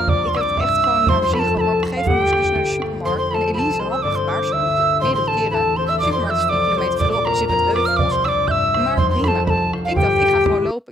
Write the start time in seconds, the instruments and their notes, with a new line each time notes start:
Already playing: harp A#1 F2 A#3 C4 D4 F4, tin whistle F6
0.07 harp C2 C3, flute D5, tin whistle D6, bodhran
0.24 tin whistle C6
0.34 harp C4 D4 G4, flute D5, tin whistle E6, bodhran
0.41 tin whistle D6
0.46 bodhran
0.57 harp G2, flute E5, tin whistle E6, bodhran
0.83 harp C4 D4 G4, bodhran
1.06 harp F1 F2, flute C5, tin whistle C6, bodhran
1.22 tin whistle C6
1.33 harp C4 F4 A4, flute A4, tin whistle B5, bodhran
1.39 flute A#4, tin whistle A5
1.45 flute A4, bodhran
1.56 harp C2, flute A4, tin whistle B5, bodhran
1.61 tin whistle A5
1.83 harp C4 F4 A4, bodhran
1.96 tin whistle F5
2.05 harp G1 G2, flute G4, tin whistle F#5, bodhran
2.21 tin whistle G5
2.32 harp A#3 G4 A4, bodhran
2.44 bodhran
2.55 harp D2, bodhran
2.82 harp A#3 G4 A4, bodhran
3.04 harp F1 F2, flute C5, tin whistle C6
3.18 flute C5, tin whistle C6
3.31 harp C4 F4 A4, flute A4, tin whistle A5 B5
3.54 harp C2, flute A4, tin whistle B5
3.59 tin whistle A5
3.80 harp C4 F4 A4, flute C5, tin whistle C6
3.91 tin whistle E6
4.02 harp G1 G2, flute D5, tin whistle D6
4.16 flute C5, tin whistle C6
4.29 harp D4 G4 A#4, tin whistle D6
4.52 harp D2, flute E5, tin whistle E6
4.78 harp D4 G4 A#4
5.01 harp A1 A2, flute C5, tin whistle C6
5.15 flute C5, tin whistle C6
5.28 harp C4 E4 A4, flute A4, tin whistle A5
5.51 harp E2, flute A4, tin whistle A5 B5
5.77 harp C4 E4 A4, flute C5, tin whistle C6
5.87 flute E5, tin whistle E6
5.99 harp F1 F2, flute D5, tin whistle D6
6.12 flute C5, tin whistle C6
6.26 harp C4 F4 A4, flute E5, tin whistle G6
6.30 tin whistle E6
6.49 harp C2, flute D5, tin whistle D6
6.75 harp C4 F4 A4, flute C5, tin whistle C6 D6
6.98 harp A#1 A#2, flute D5, tin whistle D6, bodhran
7.12 flute D5, tin whistle D6
7.25 harp D4 F4 A#4, flute A#4, tin whistle A#5, bodhran
7.38 bodhran
7.48 harp F2, flute A#4, tin whistle A#5, bodhran
7.74 harp D4 F4 A#4, tin whistle D6, bodhran
7.86 flute F5, tin whistle F6
7.97 harp C2 C3, flute D5, tin whistle D6, bodhran
8.11 flute C5, tin whistle C6
8.25 harp D4 G4 C5, flute D5, tin whistle D6 E6, bodhran
8.37 bodhran
8.48 harp G2, flute E5, tin whistle E6 G6, bodhran
8.74 harp D4 G4 C5, bodhran
8.97 harp F1 F2, flute C5, tin whistle C6, bodhran
9.10 tin whistle C6
9.18 flute A#4
9.24 harp F4 A4 C5, flute A4, tin whistle A5 B5, bodhran
9.36 bodhran
9.46 harp C2, flute A4, tin whistle A5 B5, bodhran
9.73 harp F4 A4 C5, bodhran
9.85 tin whistle F5
9.90 flute F4
9.96 harp G1 G2, flute G4, tin whistle G5, bodhran
10.22 harp G4 A4 A#4
10.34 bodhran
10.46 harp A1 A2, bodhran